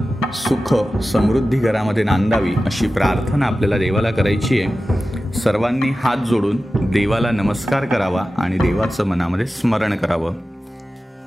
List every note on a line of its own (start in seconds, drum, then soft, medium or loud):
0.10 taiko low-mid medium
0.10 taiko mid medium
0.10 taiko high soft
0.22 taiko rim medium
0.22 taiko high medium
0.22 high woodblock soft
0.35 taiko high soft
0.45 taiko rim medium
0.45 taiko medium
0.45 taiko high medium
0.58 taiko high soft
0.70 taiko high medium
0.70 high woodblock soft
0.82 taiko high soft
0.93 taiko medium
0.93 taiko high soft
1.05 taiko high soft
1.16 taiko loud
1.16 taiko high medium
1.16 high woodblock soft
1.29 taiko high soft
1.40 taiko high medium
1.52 taiko high soft
1.63 taiko high medium
1.63 high woodblock soft
1.76 taiko high soft
1.87 taiko high medium
2.00 taiko high soft
2.10 taiko low-mid loud
2.10 taiko mid medium
2.10 taiko high medium
2.10 high woodblock medium
2.24 taiko high soft
2.33 taiko rim medium
2.33 taiko medium
2.33 taiko high medium
2.46 taiko high soft
2.56 taiko low-mid medium
2.56 taiko mid medium
2.56 taiko high medium
2.56 high woodblock soft
2.69 taiko high soft
2.80 taiko medium
2.80 taiko high medium
2.92 taiko high soft
3.03 taiko medium
3.03 taiko low-mid medium
3.03 taiko mid medium
3.03 taiko high medium
3.03 high woodblock soft
3.14 taiko low-mid medium
3.14 taiko mid medium
3.26 taiko low-mid medium
3.26 taiko mid medium
3.26 taiko high medium
3.39 taiko high soft
3.49 taiko low-mid medium
3.49 taiko mid medium
3.49 taiko high medium
3.49 high woodblock soft
3.62 taiko low-mid medium
3.62 taiko mid medium
3.62 taiko high soft
3.73 taiko low-mid medium
3.73 taiko mid medium
3.73 taiko high soft
3.85 taiko low-mid medium
3.85 taiko mid medium
3.85 taiko high soft
3.97 taiko low-mid medium
3.97 taiko mid medium
3.97 taiko high medium
3.97 high woodblock medium
4.10 taiko high soft
4.20 taiko medium
4.20 taiko low-mid loud
4.20 taiko mid medium
4.20 taiko high soft
4.20 high woodblock soft
4.31 taiko low-mid medium
4.31 taiko mid medium
4.31 taiko high medium
4.43 taiko low-mid medium
4.43 taiko mid loud
4.43 taiko high medium
4.43 high woodblock soft
4.57 taiko high soft
4.65 taiko medium
4.65 taiko high soft
4.80 taiko high soft
4.89 taiko medium
4.89 taiko low-mid medium
4.89 taiko high medium
5.03 taiko high soft
5.13 taiko low-mid medium
5.13 taiko high soft
5.25 taiko low-mid medium
5.25 taiko high soft
5.35 taiko low-mid medium
5.35 taiko high medium
5.49 taiko high soft
5.61 taiko high soft
5.73 taiko high soft
5.82 taiko rim medium
5.82 taiko high medium
5.97 taiko high soft
6.05 taiko rim medium
6.05 taiko high soft
6.19 taiko high soft
6.30 taiko high medium
6.52 taiko high soft
6.64 taiko high soft
6.74 taiko medium
6.74 taiko mid medium
6.74 taiko high medium
6.87 taiko high soft
6.98 taiko medium
6.98 taiko mid medium
6.98 taiko high soft
7.10 taiko mid medium
7.10 taiko high soft
7.21 taiko mid medium
7.21 taiko high medium
7.34 taiko high soft
7.44 taiko medium
7.44 taiko high soft
7.56 taiko high soft
7.68 taiko rim medium
7.68 taiko high medium
7.80 taiko high soft
7.91 taiko rim medium
7.91 taiko high soft
8.04 taiko high soft
8.15 taiko high medium
8.38 taiko high soft
8.51 taiko high soft
8.60 taiko rim medium
8.60 taiko medium
8.60 taiko high soft
8.73 taiko high soft
8.83 taiko rim medium
8.83 taiko high soft
8.96 taiko high soft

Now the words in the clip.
सुख समृद्धी घरामध्ये नांदावी अशी प्रार्थना आपल्याला देवाला करायची आहे. सर्वांनी हात जोडून देवाला नमस्कार करावा आणि देवाचं मनामध्ये स्मरण करावं.